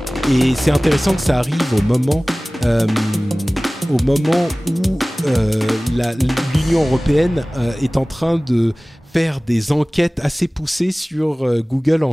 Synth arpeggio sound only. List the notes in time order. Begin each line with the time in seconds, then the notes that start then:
0.24 C4
0.41 F3
0.75 F4
0.92 G3
1.09 F3
1.26 F3
1.60 C#4
1.77 F3
2.11 F3
2.29 F3
2.63 C#4
2.80 F3
3.14 F3
3.31 F3
3.65 C#4
3.82 F3
4.16 F3
4.33 F3
4.67 C#4
4.84 F3
5.18 F3
5.35 F3
5.69 C#4
5.86 F3
6.21 F3
6.38 F3
6.55 F3